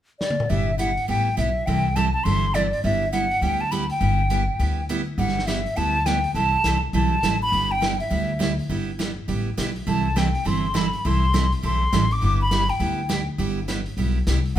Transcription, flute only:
0.19 D5
0.49 E5
0.79 F#5
1.09 G5
1.38 E5
1.66 G5
1.96 A5
2.14 A5
2.24 C6
2.54 D5
2.84 E5
3.12 F#5
3.42 G5
3.61 A5
3.71 B5
3.91 G5
5.18 F#5
5.47 E5
5.77 A5
6.06 G5
6.35 A5
6.94 A5
7.42 B5
7.71 G5
8.00 E5
9.88 A5
10.18 G5
10.47 C6
10.77 B5
10.99 B5
11.06 C6
11.66 C6
12.13 D6
12.42 B5
12.70 G5

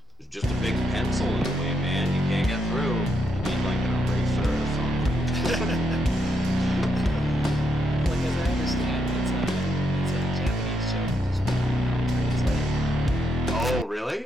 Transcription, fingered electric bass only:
0.44 B0
1.44 F#1
2.44 A1
3.06 B0
3.44 B0
4.45 D1
5.05 E1
6.06 B0
7.06 D1
8.06 F1
8.45 B0
9.46 F#1
10.47 A1
11.08 B0
11.47 B0
12.47 D1
13.08 E1

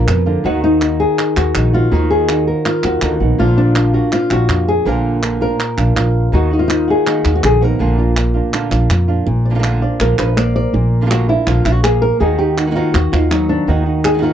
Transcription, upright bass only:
0.08 F2
0.45 D#2
1.36 D#2
1.55 A#1
1.92 D#2
2.84 D#2
3.02 D2
3.20 A#1
3.39 A#1
4.30 A#1
4.49 F2
4.86 A#1
5.78 A#1
5.96 A#1
6.33 D#2
7.25 D#2
7.43 A#1
7.80 A#1
8.71 A#1
8.90 F2
9.27 A#1
10.00 A#1
10.18 A#1
10.73 A#1
11.47 A#1
11.65 A#1
12.21 D#2
12.94 D#2
13.13 D#2
13.68 D#2

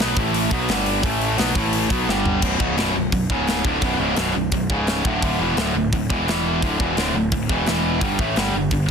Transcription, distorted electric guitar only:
0.01 B2 F#3 B3
0.17 A2 E3 A3
0.51 B2 F#3 B3
0.69 G2 D3 G3
1.03 A2 E3 A3
1.38 B2 F#3 B3
1.55 A2 E3 A3
1.90 B2 F#3 B3
2.09 G2 D3 G3
2.43 B1 F#2 B2
2.59 C#2 G#2 C#3
2.76 B1 F#2 B2
2.95 B1 F#2
3.12 B1 F#2
3.30 C#2 G#2 C#3
3.65 D2 A2 D3
3.82 B1 F#2 B2
4.00 C#2 G#2 C#3
4.17 B1 F#2 B2
4.35 B1 F#2
4.53 B1 F#2
4.70 C#2 G#2 C#3
5.05 D2 A2 D3
5.23 D2 A2 D3
5.40 E2 B2 E3
5.57 D2 A2 D3
5.74 D2 A2
5.93 D2 A2
6.10 E2 B2 E3
6.27 E2 B2 E3
6.63 D2 A2 D3
6.79 E2 B2 E3
6.97 D2 A2 D3
7.15 D2 A2
7.32 D2 A2
7.49 E2 B2 E3
7.67 E2 B2 E3
8.01 G2 D3 G3
8.19 A2 E3 A3
8.37 G2 D3 G3
8.55 G2 D3
8.72 G2 D3

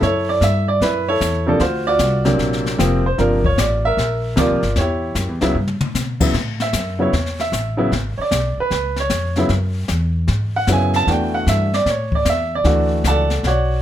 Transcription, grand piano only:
0.03 E4 A4 C#5
0.29 D5
0.44 E5
0.68 D5
0.82 E4 B4
1.08 E4 A4 C#5
1.46 C3 F3 A#3 D4 A4
1.61 F4 F#4 C5
1.87 F4 F#4 D5
2.25 C3 F#3 A#3 D4
2.78 C3 F3 A#3 C4
3.06 C5
3.18 C3 F3 A#3 D4 F4 A#4
3.46 C#5
3.59 D5
3.85 A#4 E5
4.36 C3 F3 A#3 F4 D5
4.40 F4 A#4
4.78 E4 G4 C#5
5.41 C#3 F#3 B3 E4
6.20 C#3 F#3 B3 E4
6.62 E5
6.99 C#3 F#3 B3 E4 C#5
7.41 E5
7.77 C#3 F#3 B3 E4
8.18 C#5 D5
8.60 B4
9.00 C#5
9.37 C#3 F#3 B3 E4
10.56 F#5
10.68 C#3 F#3 B3 E4
10.73 G#5
10.96 A5
11.08 E3 A3 D4 F#4 G5
11.34 F#5
11.49 E5
11.74 D5
11.89 C#5
12.15 D5
12.30 E5
12.55 D5
12.65 E3 A3 D4 F#4
13.07 A4 D5 F#5 A5
13.47 F#4 C#5 D5 F#5

